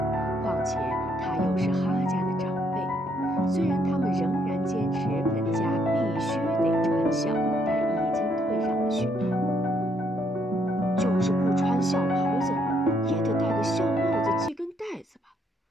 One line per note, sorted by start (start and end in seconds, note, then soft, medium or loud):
0.00 1.36 D2 medium
0.00 1.42 A2 soft
0.00 0.27 F#4 soft
0.00 0.44 E5 medium
0.00 0.21 F#5 soft
0.13 0.37 A5 soft
0.27 0.52 F#4 soft
0.44 0.69 E5 soft
0.59 0.84 F#5 soft
0.76 1.01 A5 soft
0.91 1.07 B5 soft
1.08 1.34 A5 soft
1.23 1.39 F#5 soft
1.39 3.34 F#2 soft
1.39 1.66 C#5 soft
1.55 1.83 F#4 soft
1.60 1.97 C#3 soft
1.75 2.01 C#5 soft
1.85 2.20 C#4 soft
1.85 2.16 F#5 soft
2.06 2.33 A#5 soft
2.21 2.49 F#4 soft
2.39 2.66 C#5 soft
2.56 2.82 F#5 soft
2.73 2.99 A#5 soft
2.89 3.05 B5 soft
3.07 3.32 A#5 soft
3.18 3.39 C#4 soft
3.23 3.38 F#5 soft
3.37 5.21 F#2 soft
3.37 3.63 C#5 soft
3.54 3.79 F#4 soft
3.62 3.94 C#3 soft
3.70 3.95 G#5 soft
3.81 4.14 C#4 soft
3.87 4.11 C#5 soft
4.02 4.27 F#5 soft
4.18 4.42 F#4 soft
4.34 4.58 G#5 soft
4.50 4.73 C#5 soft
4.65 4.89 F#4 soft
4.80 5.03 C#3 soft
4.94 5.19 G#5 soft
5.05 5.25 C#3 soft
5.12 5.24 C#5 soft
5.25 7.02 A2 medium
5.25 5.49 C#5 soft
5.40 5.64 E4 soft
5.45 5.77 E3 soft
5.54 5.79 A5 medium
5.65 5.97 C#4 soft
5.69 5.94 C#5 soft
5.86 6.09 E5 medium
6.01 6.25 E4 soft
6.15 6.39 A5 medium
6.29 6.54 C#5 medium
6.44 6.69 E4 medium
6.59 6.83 E3 soft
6.73 6.98 A5 medium
6.84 7.05 E3 soft
6.91 7.06 C#5 soft
7.05 8.91 D3 medium
7.05 7.29 D5 medium
7.21 7.57 A3 soft
7.21 7.45 E4 soft
7.35 7.60 F#5 medium
7.46 7.79 D4 soft
7.53 7.77 D5 soft
7.67 7.91 E5 medium
7.81 8.07 E4 soft
7.97 8.23 F#5 medium
8.13 8.39 D5 soft
8.30 8.56 E4 soft
8.48 8.73 A3 soft
8.63 8.89 F#5 soft
8.76 8.97 A3 soft
8.76 8.96 D5 soft
8.98 10.95 B2 soft
8.98 9.24 D5 soft
9.15 9.41 F#4 soft
9.21 9.55 F#3 soft
9.31 9.57 F#5 soft
9.42 9.77 D4 soft
9.48 9.74 D5 soft
9.64 9.91 F#5 soft
9.82 10.08 F#4 soft
9.99 10.25 F#5 soft
10.18 10.43 D5 soft
10.35 10.60 F#4 soft
10.52 10.77 F#3 soft
10.67 10.92 F#5 soft
10.78 10.99 F#3 soft
10.78 10.98 D5 soft
10.98 12.82 F#2 medium
10.98 11.23 C#5 medium
11.15 11.39 F#4 soft
11.20 11.53 C#3 medium
11.30 11.55 C#5 soft
11.40 11.73 C#4 soft
11.46 11.70 F#5 soft
11.62 11.86 G#5 medium
11.78 12.02 F#4 medium
11.94 12.17 C#5 medium
12.10 12.33 F#5 medium
12.25 12.49 G#5 medium
12.40 12.55 A#5 medium
12.56 12.80 G#5 medium
12.66 12.87 C#4 medium
12.66 12.86 F#5 medium
12.86 14.48 A2 medium
12.86 13.11 C#5 medium
13.02 13.27 E4 soft
13.09 13.41 E3 soft
13.18 13.43 C#5 soft
13.29 13.61 C#4 soft
13.35 13.58 E5 soft
13.50 13.74 A5 medium
13.65 13.89 E4 medium
13.79 14.04 C#5 medium
13.97 14.20 E5 medium
14.12 14.35 A5 medium
14.26 14.41 B5 medium
14.42 14.48 A5 medium